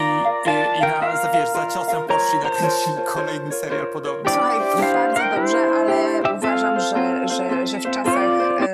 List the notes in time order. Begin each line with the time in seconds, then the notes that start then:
Already playing: F4 A#4 D5 F5 A#5
0.25 F4 A#4 F5
0.45 F4 A#4 D5 F5 A5
0.81 F4 A#4 F5 G5
1.00 F4 A#4 D5 F5
1.34 F4 A#4 F5
1.54 F4 A#4 D5 F5
1.88 F4 A#4 F5
2.08 F4 A#4 C5 C#5 A#5
2.42 F4 A#4 C5 C#5 A5
2.62 F4 A#4 C5 C#5
2.96 F4 A#4 C#5
3.16 F4 A#4 C5 C#5
3.50 F4 A#4 C#5
3.70 F4 A#4 C5 C#5
4.05 F4 A#4 C#5
4.24 D4 E4 G4 C5 D5
4.59 D4 E4 C5
4.78 D4 E4 G4 C5
4.82 C5 F5
5.13 D4 E4 C5 G5
5.17 A#4
5.33 D4 E4 G4 C5
5.37 E4
5.68 D4 E4 C5
5.87 D4 E4 G4 C5
6.22 D4 E4 G4 C5 E5
6.42 C4 F4 A4 C5 F5
6.76 C4 F4 C5
6.95 C4 F4 A4 C5
7.30 C4 F4 C5
7.46 A4 E5
7.50 C4 F4 C5
7.85 C4 F4 C5
8.04 C4 F4 A4 C5
8.09 D5
8.39 C4 F4 C5
8.59 C4 E4 G4 B4 C5